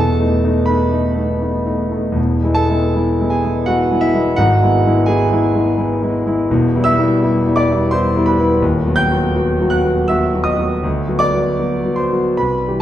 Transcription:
0.00 0.19 E1 medium
0.00 0.19 E2 medium
0.00 0.63 A4 medium
0.00 0.67 A5 loud
0.20 0.42 A3 medium
0.20 0.42 B3 medium
0.20 0.42 D#4 medium
0.44 0.66 A3 medium
0.44 0.66 B3 medium
0.44 0.66 D#4 medium
0.66 0.90 A3 medium
0.66 0.90 B3 soft
0.66 0.90 D#4 medium
0.66 2.13 B4 medium
0.66 2.16 B5 medium
0.91 1.14 A3 medium
0.91 1.14 B3 soft
0.91 1.15 D#4 medium
1.16 1.39 A3 soft
1.16 1.39 B3 soft
1.16 1.39 D#4 medium
1.41 1.64 A3 soft
1.41 1.64 B3 medium
1.41 1.64 D#4 medium
1.65 1.89 A3 soft
1.65 1.89 B3 medium
1.65 1.89 D#4 medium
1.92 2.15 A3 medium
1.92 2.15 B3 medium
1.92 2.15 D#4 medium
2.12 2.42 E1 medium
2.12 2.40 E2 medium
2.44 2.67 G#3 soft
2.44 2.67 B3 medium
2.44 2.68 E4 medium
2.55 3.27 A4 medium
2.55 3.30 A5 loud
2.70 2.93 G#3 medium
2.70 2.93 B3 medium
2.70 2.93 E4 medium
2.95 3.17 G#3 medium
2.95 3.18 B3 medium
2.95 3.18 E4 medium
3.20 3.41 G#3 medium
3.20 3.42 B3 medium
3.20 3.42 E4 medium
3.30 3.64 G#4 medium
3.30 3.66 G#5 medium
3.44 3.65 G#3 soft
3.44 3.65 B3 medium
3.44 3.65 E4 medium
3.66 3.88 G#3 medium
3.66 3.88 B3 medium
3.66 3.88 E4 medium
3.66 3.99 F#4 medium
3.66 4.01 F#5 loud
3.91 4.11 G#3 medium
3.91 4.12 B3 medium
3.91 4.00 E4 medium
4.01 4.14 E4 medium
4.01 4.36 E5 loud
4.15 4.35 G#3 medium
4.15 4.35 B3 medium
4.15 4.36 E4 medium
4.36 4.60 G#1 medium
4.36 4.60 G#2 medium
4.36 5.03 F#4 medium
4.36 5.07 F#5 loud
4.62 4.82 G#3 medium
4.62 4.83 B3 medium
4.62 4.83 E4 medium
4.86 5.06 G#3 medium
4.86 5.06 B3 medium
4.86 5.06 E4 medium
5.06 5.28 G#3 medium
5.06 5.28 B3 medium
5.06 5.29 E4 medium
5.06 6.45 G#4 medium
5.06 6.49 G#5 loud
5.31 5.52 G#3 medium
5.31 5.52 B3 medium
5.31 5.52 E4 medium
5.55 5.75 G#3 medium
5.55 5.76 B3 medium
5.55 5.76 E4 medium
5.78 5.99 G#3 medium
5.78 5.99 B3 medium
5.78 5.99 E4 medium
6.02 6.23 G#3 medium
6.02 6.24 B3 medium
6.02 6.24 E4 medium
6.26 6.47 G#3 medium
6.26 6.47 B3 medium
6.26 6.48 E4 medium
6.50 6.73 E1 medium
6.50 6.73 E2 medium
6.75 6.96 G3 medium
6.75 6.96 B3 medium
6.75 6.96 E4 medium
6.84 7.53 E5 loud
6.84 7.56 E6 loud
6.98 7.19 G3 medium
6.98 7.19 B3 medium
6.98 7.20 E4 medium
7.22 7.43 G3 medium
7.22 7.44 B3 medium
7.22 7.44 E4 medium
7.46 7.67 G3 medium
7.46 7.67 B3 medium
7.46 7.67 E4 medium
7.56 7.90 D5 medium
7.56 7.92 D6 loud
7.71 7.91 G3 medium
7.71 7.91 B3 medium
7.71 7.91 E4 medium
7.91 8.13 G3 medium
7.91 8.14 B3 medium
7.91 8.14 E4 medium
7.91 8.24 C5 medium
7.91 8.26 C6 loud
8.16 8.36 G3 medium
8.16 8.37 B3 medium
8.16 8.37 E4 medium
8.26 8.59 B4 medium
8.26 8.61 B5 medium
8.39 8.59 G3 medium
8.39 8.60 B3 medium
8.39 8.60 E4 medium
8.61 8.85 D#1 medium
8.61 8.85 D#2 medium
8.86 9.08 F#3 medium
8.86 9.08 B3 medium
8.86 9.09 F#4 medium
8.96 9.68 G5 medium
8.96 9.71 G6 loud
9.12 9.33 F#3 medium
9.12 9.33 B3 medium
9.12 9.33 F#4 medium
9.36 9.58 F#3 medium
9.36 9.58 B3 medium
9.36 9.58 F#4 medium
9.61 9.83 F#3 medium
9.61 9.83 B3 medium
9.61 9.83 F#4 medium
9.70 10.06 F#5 medium
9.70 10.08 F#6 medium
9.84 10.07 F#3 medium
9.84 10.07 B3 medium
9.84 10.07 F#4 medium
10.08 10.32 F#3 medium
10.08 10.32 B3 medium
10.08 10.32 F#4 medium
10.08 10.44 E5 medium
10.08 10.46 E6 loud
10.34 10.56 F#3 medium
10.34 10.57 B3 medium
10.34 10.57 F#4 medium
10.44 10.81 D#5 medium
10.44 10.83 D#6 medium
10.58 10.81 F#3 medium
10.58 10.81 B3 medium
10.58 10.81 F#4 medium
10.84 11.08 D2 medium
11.08 11.31 F#3 medium
11.08 11.31 B3 medium
11.08 11.31 F#4 medium
11.19 11.92 D5 medium
11.19 11.96 D6 loud
11.34 11.56 F#3 medium
11.34 11.56 B3 medium
11.34 11.57 F#4 medium
11.59 11.82 F#3 medium
11.59 11.82 B3 medium
11.59 11.82 F#4 medium
11.85 12.08 F#3 soft
11.85 12.09 B3 medium
11.85 12.09 F#4 medium
11.96 12.35 C5 medium
11.96 12.37 C6 medium
12.12 12.36 F#3 soft
12.12 12.36 B3 soft
12.12 12.36 F#4 medium
12.37 12.65 C2 medium
12.37 12.77 B4 medium
12.37 12.79 B5 medium
12.68 12.82 E3 soft
12.68 12.82 G3 soft
12.68 12.82 G4 soft

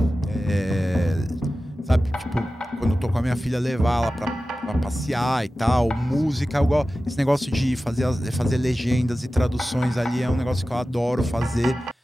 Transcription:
0.22 taiko low-mid medium
0.22 taiko mid medium
0.35 taiko low-mid medium
0.35 taiko mid medium
0.35 taiko high medium
0.47 taiko low-mid medium
0.47 taiko mid medium
0.47 taiko high medium
0.71 taiko low-mid loud
0.71 taiko mid loud
0.83 taiko high medium
0.94 taiko loud
0.94 taiko low-mid medium
0.94 taiko mid medium
0.94 taiko high medium
1.06 taiko low-mid medium
1.06 taiko mid medium
1.18 taiko low-mid medium
1.18 taiko mid medium
1.30 taiko high medium
1.42 taiko low-mid medium
1.42 taiko mid medium
1.42 taiko high medium
1.79 taiko high medium
1.90 taiko loud
1.90 taiko low-mid medium
1.90 taiko high medium
2.14 taiko rim medium
2.26 taiko high medium
2.37 taiko rim medium
2.37 taiko high medium
2.61 taiko rim medium
2.73 taiko high medium
2.84 taiko loud
2.84 taiko low-mid loud
2.84 taiko high medium
3.08 taiko low-mid medium
3.20 taiko high medium
3.32 taiko high medium
3.68 taiko high medium
3.79 taiko loud
3.79 taiko mid loud
3.79 taiko high medium
4.03 taiko rim medium
4.15 taiko high medium
4.27 taiko rim medium
4.27 taiko high medium
4.50 taiko rim medium
4.63 taiko high medium
4.73 taiko loud
4.73 taiko mid medium
4.73 taiko high medium
4.96 taiko mid medium
5.10 taiko high medium
5.22 taiko high medium
5.56 taiko high medium
5.67 taiko loud
5.67 taiko low-mid loud
5.67 taiko high medium
5.91 taiko rim medium
6.02 taiko high soft
6.13 taiko low-mid medium
6.13 taiko high medium
6.37 taiko low-mid medium
6.48 taiko low-mid medium
6.48 taiko high medium
6.60 taiko loud
6.60 taiko low-mid medium
6.60 taiko high medium
6.71 taiko low-mid medium
6.83 taiko low-mid medium
6.95 taiko low-mid medium
6.95 taiko high medium
7.06 taiko high medium
7.41 taiko high medium
7.52 taiko loud
7.52 taiko low-mid medium
7.52 taiko mid medium
7.52 taiko high medium
7.87 taiko high medium
7.98 taiko low-mid medium
7.98 taiko mid medium
7.98 taiko high medium
8.10 taiko low-mid medium
8.10 taiko mid medium
8.22 taiko low-mid medium
8.22 taiko mid medium
8.22 taiko high soft
8.33 taiko low-mid medium
8.33 taiko mid medium
8.33 taiko high medium
8.45 taiko loud
8.45 taiko low-mid loud
8.45 taiko mid medium
8.45 taiko high medium
8.79 taiko high medium
8.91 taiko low-mid loud
8.91 taiko mid medium
8.91 taiko high medium
9.26 taiko high medium
9.37 taiko loud
9.37 taiko low-mid medium
9.37 taiko high medium
9.60 taiko rim medium
9.72 taiko high medium
9.82 taiko rim medium
9.82 taiko high medium
10.06 taiko rim medium
10.18 taiko high medium
10.28 taiko loud
10.28 taiko low-mid loud
10.28 taiko high medium
10.51 taiko low-mid loud
10.63 taiko high medium
10.75 taiko high medium
11.08 taiko high medium
11.19 taiko loud
11.19 taiko mid loud
11.19 taiko high medium
11.42 taiko rim medium
11.53 taiko high medium
11.64 taiko rim medium
11.64 taiko high medium
11.87 taiko rim medium

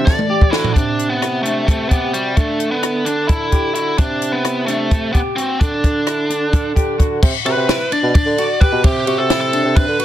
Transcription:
0.00 0.15 C3 medium
0.00 0.71 E3 medium
0.00 0.72 A3 medium
0.00 0.72 D4 medium
0.00 0.73 F#4 medium
0.05 0.26 A4 medium
0.05 0.54 D5 medium
0.05 kick loud
0.05 snare medium
0.19 high tom medium
0.30 0.49 G4 medium
0.41 kick medium
0.51 0.73 D3 medium
0.51 0.73 E4 loud
0.51 0.71 F#4 medium
0.51 0.71 C5 medium
0.51 snare medium
0.64 floor tom medium
0.74 2.34 C3 medium
0.74 1.07 D4 medium
0.74 1.14 D4 medium
0.74 kick medium
0.74 closed hi-hat medium
0.99 closed hi-hat soft
1.10 1.43 B3 medium
1.22 1.41 E4 medium
1.22 cross-stick medium
1.22 closed hi-hat medium
1.43 1.65 A3 medium
1.43 1.64 D4 medium
1.43 closed hi-hat soft
1.67 1.89 A3 medium
1.67 1.87 A4 medium
1.67 kick medium
1.67 closed hi-hat medium
1.89 2.11 B3 medium
1.89 2.10 G4 medium
1.89 kick medium
1.89 closed hi-hat soft
2.13 2.35 G3 medium
2.13 2.33 F#4 medium
2.13 closed hi-hat soft
2.36 3.96 D3 medium
2.36 2.69 A3 medium
2.36 2.75 D4 medium
2.36 kick medium
2.36 closed hi-hat medium
2.60 closed hi-hat soft
2.71 3.07 B3 medium
2.83 3.02 E4 medium
2.83 cross-stick medium
2.83 closed hi-hat medium
3.05 3.28 D4 medium
3.05 3.26 D4 medium
3.05 closed hi-hat soft
3.28 3.73 E4 medium
3.28 3.49 A4 medium
3.28 kick medium
3.28 closed hi-hat medium
3.52 3.71 G4 medium
3.52 kick medium
3.52 closed hi-hat soft
3.75 3.98 E4 medium
3.75 3.95 F#4 medium
3.75 closed hi-hat soft
3.98 5.31 C3 medium
3.98 4.37 D4 medium
3.98 4.31 D4 medium
3.98 kick medium
3.98 closed hi-hat medium
4.22 closed hi-hat soft
4.32 4.65 B3 medium
4.45 4.64 E4 medium
4.45 cross-stick medium
4.45 closed hi-hat medium
4.66 5.10 A3 medium
4.66 4.87 D4 medium
4.66 closed hi-hat soft
4.91 5.10 A4 medium
4.91 kick medium
4.91 closed hi-hat medium
5.13 5.19 B3 medium
5.13 5.33 G4 medium
5.13 kick medium
5.13 closed hi-hat soft
5.36 5.61 C4 medium
5.36 5.57 F#4 medium
5.36 closed hi-hat soft
5.60 7.19 D3 medium
5.60 6.72 D4 medium
5.60 5.99 D4 medium
5.60 kick medium
5.60 closed hi-hat medium
5.84 kick medium
5.84 closed hi-hat soft
6.07 6.26 E4 medium
6.07 cross-stick medium
6.07 closed hi-hat medium
6.30 6.49 D4 medium
6.30 closed hi-hat soft
6.53 6.72 A4 medium
6.53 kick medium
6.53 closed hi-hat medium
6.76 6.95 G4 medium
6.76 kick medium
6.76 closed hi-hat soft
6.98 7.18 F#4 medium
6.98 kick medium
6.98 closed hi-hat medium
7.23 7.33 C3 medium
7.23 kick loud
7.23 crash loud
7.45 7.56 C3 medium
7.45 7.65 F#4 medium
7.45 7.89 B4 medium
7.45 ride medium
7.57 7.78 C3 medium
7.69 7.88 E4 medium
7.69 snare loud
7.69 ride medium
7.92 8.11 D4 medium
7.92 8.14 D5 medium
7.92 ride medium
8.03 8.14 B2 medium
8.15 8.34 D4 medium
8.15 8.63 D5 loud
8.15 kick loud
8.15 ride medium
8.26 8.47 D3 medium
8.38 8.58 F#4 medium
8.38 ride medium
8.60 8.80 G4 medium
8.60 8.85 B4 medium
8.60 kick medium
8.60 ride medium
8.72 8.83 B2 medium
8.84 9.05 C3 medium
8.84 9.20 G4 medium
8.84 kick loud
8.84 ride medium
9.07 9.17 C3 medium
9.07 9.26 F#4 medium
9.07 ride medium
9.18 9.60 C3 medium
9.18 9.40 A4 medium
9.30 9.49 E4 medium
9.30 snare loud
9.30 ride medium
9.41 9.76 A4 medium
9.53 9.73 D4 medium
9.53 ride medium
9.65 9.86 C3 medium
9.76 9.96 D4 medium
9.76 10.04 B4 medium
9.76 kick loud
9.76 ride medium
9.88 9.98 D3 medium
10.00 10.04 F#4 medium
10.00 ride medium

